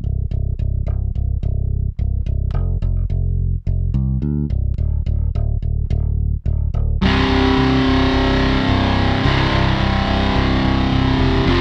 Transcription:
0.04 C1
0.31 C1
0.59 C1
0.87 C1
1.15 C1
1.43 C1
1.99 C1
2.26 C1
2.54 F1
2.82 F1
3.10 F1
3.67 F1
3.94 C2
4.22 D2
4.50 C1
4.78 D1
5.06 D1
5.35 D1
5.62 D1
5.90 D1
6.46 D1
6.74 D1
7.02 C1 C2 G2 C3
7.29 C1
7.58 C2
7.86 C1
8.13 C1
8.69 C1
9.24 C1 C2 G2 C3
9.52 C1
9.80 C1
10.08 C1
10.36 C1
10.64 C1
10.92 C1
11.19 E1
11.46 F1 F2 C3
11.50 F3

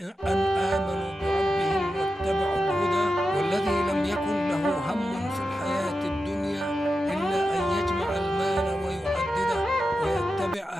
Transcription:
0.22 G2 G4, tabla tin, tabla ge
0.72 tabla na, tabla ge
0.85 D3
1.21 G4, tabla tin, tabla ge
1.46 D3, tabla na
1.58 tabla ke
1.71 F4, tabla tin, tabla ge
1.95 G4
2.09 D2
2.20 G4, tabla tin, tabla ge
2.44 tabla na
2.56 tabla ke
2.68 G2 F4, tabla na
3.17 F#4, tabla na
3.33 D3 G4
3.67 F4, tabla na, tabla ge
3.91 D4, tabla te
3.95 D3
4.03 tabla ge
4.10 F4
4.16 D4, tabla na
4.57 D2
4.65 C4, tabla na
4.83 C4
4.90 A#3
5.14 C4, tabla te
5.18 G2
5.26 tabla te
5.38 tabla ke
5.51 tabla te
5.62 C4, tabla na
5.80 D3 F4
5.88 D4
6.12 tabla tin, tabla ge
6.42 D3
6.61 D4, tabla na
6.86 tabla na
7.04 D2
7.10 G4, tabla te
7.22 tabla te
7.35 tabla ke
7.47 tabla te
7.59 F4, tabla na, tabla ge
7.66 G2
7.84 tabla ge
8.02 A#4
8.08 G4, tabla tin, tabla ge
8.28 D3
8.57 tabla na, tabla ge
8.82 tabla ge
8.89 D3
9.05 D5, tabla tin, tabla ge
9.17 C5
9.29 A#4
9.51 D2 G4
9.55 tabla tin, tabla ge
9.66 C5
9.79 A#4, tabla na
9.92 tabla ke
10.04 G4, tabla tin, tabla ge
10.13 G2 F4
10.29 G4
10.40 F4

